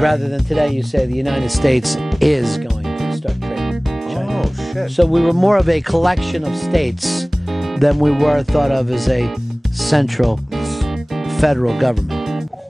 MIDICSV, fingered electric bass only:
0, 0, Header, 1, 2, 480
1, 0, Start_track
1, 0, Tempo, 578592
1, 1284, Time_signature, 4, 2, 24, 8
1, 10353, End_track
2, 0, Start_track
2, 0, Title_t, "Fingered electric bass"
2, 0, Program_c, 0, 33
2, 86, Note_on_c, 0, 46, 101
2, 238, Note_off_c, 0, 46, 0
2, 329, Note_on_c, 0, 34, 89
2, 480, Note_off_c, 0, 34, 0
2, 573, Note_on_c, 0, 46, 93
2, 722, Note_off_c, 0, 46, 0
2, 810, Note_on_c, 0, 37, 103
2, 960, Note_off_c, 0, 37, 0
2, 1047, Note_on_c, 0, 38, 95
2, 1198, Note_off_c, 0, 38, 0
2, 1286, Note_on_c, 0, 39, 93
2, 1437, Note_off_c, 0, 39, 0
2, 1530, Note_on_c, 0, 51, 95
2, 1604, Note_off_c, 0, 51, 0
2, 1649, Note_on_c, 0, 51, 90
2, 1723, Note_off_c, 0, 51, 0
2, 1763, Note_on_c, 0, 39, 87
2, 1915, Note_off_c, 0, 39, 0
2, 2009, Note_on_c, 0, 51, 94
2, 2159, Note_off_c, 0, 51, 0
2, 2245, Note_on_c, 0, 39, 93
2, 2397, Note_off_c, 0, 39, 0
2, 2487, Note_on_c, 0, 51, 101
2, 2638, Note_off_c, 0, 51, 0
2, 2728, Note_on_c, 0, 35, 96
2, 2879, Note_off_c, 0, 35, 0
2, 2972, Note_on_c, 0, 36, 84
2, 3273, Note_off_c, 0, 36, 0
2, 3452, Note_on_c, 0, 48, 88
2, 3525, Note_off_c, 0, 48, 0
2, 3566, Note_on_c, 0, 48, 100
2, 3641, Note_off_c, 0, 48, 0
2, 3685, Note_on_c, 0, 36, 92
2, 3836, Note_off_c, 0, 36, 0
2, 3923, Note_on_c, 0, 48, 107
2, 4075, Note_off_c, 0, 48, 0
2, 4167, Note_on_c, 0, 36, 95
2, 4318, Note_off_c, 0, 36, 0
2, 4409, Note_on_c, 0, 48, 93
2, 4559, Note_off_c, 0, 48, 0
2, 4648, Note_on_c, 0, 27, 92
2, 4799, Note_off_c, 0, 27, 0
2, 4892, Note_on_c, 0, 28, 72
2, 5041, Note_off_c, 0, 28, 0
2, 5122, Note_on_c, 0, 41, 100
2, 5275, Note_off_c, 0, 41, 0
2, 5365, Note_on_c, 0, 53, 103
2, 5441, Note_off_c, 0, 53, 0
2, 5491, Note_on_c, 0, 53, 87
2, 5565, Note_off_c, 0, 53, 0
2, 5602, Note_on_c, 0, 41, 104
2, 5755, Note_off_c, 0, 41, 0
2, 5849, Note_on_c, 0, 53, 99
2, 6000, Note_off_c, 0, 53, 0
2, 6086, Note_on_c, 0, 41, 98
2, 6331, Note_on_c, 0, 53, 95
2, 6343, Note_off_c, 0, 41, 0
2, 6481, Note_off_c, 0, 53, 0
2, 6569, Note_on_c, 0, 32, 96
2, 6720, Note_off_c, 0, 32, 0
2, 6811, Note_on_c, 0, 33, 74
2, 6961, Note_off_c, 0, 33, 0
2, 7045, Note_on_c, 0, 34, 104
2, 7198, Note_off_c, 0, 34, 0
2, 7293, Note_on_c, 0, 46, 93
2, 7367, Note_off_c, 0, 46, 0
2, 7413, Note_on_c, 0, 46, 85
2, 7487, Note_off_c, 0, 46, 0
2, 7524, Note_on_c, 0, 34, 85
2, 7677, Note_off_c, 0, 34, 0
2, 7772, Note_on_c, 0, 46, 106
2, 7923, Note_off_c, 0, 46, 0
2, 8010, Note_on_c, 0, 34, 103
2, 8161, Note_off_c, 0, 34, 0
2, 8254, Note_on_c, 0, 46, 90
2, 8404, Note_off_c, 0, 46, 0
2, 8495, Note_on_c, 0, 37, 109
2, 8645, Note_off_c, 0, 37, 0
2, 8743, Note_on_c, 0, 38, 92
2, 8890, Note_off_c, 0, 38, 0
2, 8974, Note_on_c, 0, 39, 94
2, 9124, Note_off_c, 0, 39, 0
2, 9220, Note_on_c, 0, 51, 91
2, 9292, Note_off_c, 0, 51, 0
2, 9338, Note_on_c, 0, 51, 98
2, 9452, Note_on_c, 0, 39, 97
2, 9465, Note_off_c, 0, 51, 0
2, 9603, Note_off_c, 0, 39, 0
2, 9699, Note_on_c, 0, 51, 96
2, 9848, Note_off_c, 0, 51, 0
2, 9936, Note_on_c, 0, 39, 111
2, 10086, Note_off_c, 0, 39, 0
2, 10177, Note_on_c, 0, 51, 100
2, 10326, Note_off_c, 0, 51, 0
2, 10353, End_track
0, 0, End_of_file